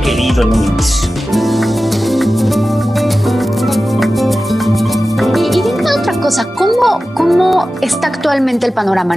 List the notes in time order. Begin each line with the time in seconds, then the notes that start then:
Already playing: F4 D6
0.04 D2 F3 C4 D4 D5 E5, snare, open hi-hat
0.18 D4, open hi-hat, muted conga, low conga
0.29 D4, kick, closed hi-hat, high woodblock
0.42 D5, closed hi-hat, high woodblock
0.53 C2 D4, open hi-hat, high conga, low conga
0.66 A1 D5, closed hi-hat, muted conga
0.79 A4, kick, snare, closed hi-hat
0.91 D5, closed hi-hat
1.02 F2 D3, open hi-hat, muted conga, low conga
1.16 A3, snare, closed hi-hat, high conga
1.27 G3 A#3 D4 F4 G4 D5 A5 D6
1.41 G4
1.52 G4
1.65 A#4
1.77 G3
1.90 G4
2.01 G3 A#3 D4 F4 C5 G5
2.14 G4
2.26 G4
2.39 G5
2.50 G4
2.63 G5
2.75 D5
2.88 G5
3.00 G3
3.13 D4
3.24 G3 C4 D4 F4 A#4 C5
3.37 C5
3.49 C5
3.62 E5
3.74 C4
3.87 C5
3.97 G3 C4 D4 F4 D5 C6
4.11 C5
4.23 C5
4.36 C6
4.47 C5
4.60 C6
4.72 G5
4.85 C6
4.97 F3
5.10 C4
5.20 G3 C4 F4 A4 E5
5.34 F4
5.46 F4
5.59 A4
5.71 F3
5.83 F4
5.94 G3 C4 F4 D5 F5
6.08 F4
6.20 F4
6.33 F5
6.45 F4
6.57 F5
6.69 C5
6.82 F5
6.94 F3
7.07 C4
7.17 F3 C4 D4 A4 E5
7.31 D4
7.43 D4
7.56 F4
7.68 D3
7.80 D4
7.91 F3 C4 D4 D5 E5
8.05 D4
8.16 D4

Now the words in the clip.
querido en un inicio. Y, dime otra cosa, ¿cómo, cómo está actualmente el panorama?